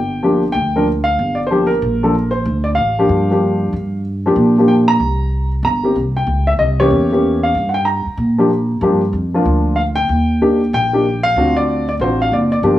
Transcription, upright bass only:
Already playing: G1
0.54 D2
1.19 G1
1.82 A#1
2.45 D2
2.78 A1
3.09 G2
3.73 G2
4.36 A#2
5.00 C2
5.63 G1
5.96 C2
6.27 C#2
6.59 C2
6.91 E2
7.55 G2
8.06 muted upright bass stroke
8.17 A#2
8.81 G2
9.13 F2
9.45 D2
10.09 D#2
10.73 A#1
11.36 D2
12.00 A1
12.32 F#1
12.63 G1

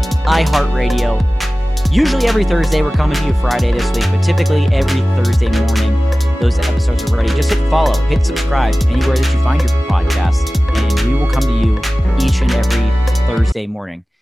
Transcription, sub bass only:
0.12 B1
0.55 F#1
1.85 F#1
2.94 F#1
3.59 F#1
4.03 F#2
5.33 C#2
6.42 C#2
7.07 C#2
7.50 G#1
8.81 C#2
9.90 C#2
10.55 C#2
10.98 G#1
12.07 G#1
12.20 B1
12.29 B1
13.37 B1

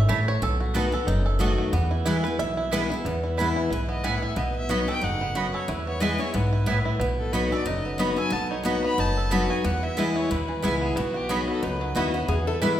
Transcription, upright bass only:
0.10 A1
0.42 B1
1.07 F#1
1.72 E2
2.39 B1
3.05 E2
3.71 B1
4.37 B1
5.03 F#1
5.68 E2
6.34 B1
7.00 B1
7.66 F#1
8.31 B1
8.98 F#1
9.65 E2
10.31 D#2
10.64 C#2
10.97 B1
11.62 C#2
11.95 D#2
12.28 E2

